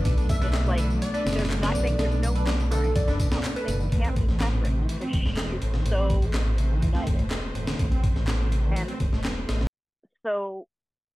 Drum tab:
HH |x-x-x---x---x---x-x-xxxxx-x---x-|x---x-x-x---x---x---x---x-x-x---|x-x-x---x---x---x-x-x---x---x---|x---x-x-x---x---x---x-x-x---x-x-|
TB |x-x-x-x-x-x-x-x-x-x-x-x-x---x-x-|x-x-x-x-x-x-x-x-x-x-x-x-x-x-x-x-|--------------------------------|--------------------------------|
CP |--------x---------------x-------|--------x---------------x-------|--------x---------------x-------|--------x---------------x-------|
SD |------o-o-----------oooo--o-----|o-------o---------o---o---------|------o-o-------------o-o-----o-|--------o---------o-----o-----o-|
BD |o---o---------------------------|----------------o---o-----------|o---o---------------o-----------|----o-----------o---o-----------|

HH |x-x-x---x---x---x-x-x---x---x---|
TB |--------------------------------|
CP |--------x---------------x-------|
SD |------o-o-------------o-o---o-o-|
BD |o---o---------------o-----------|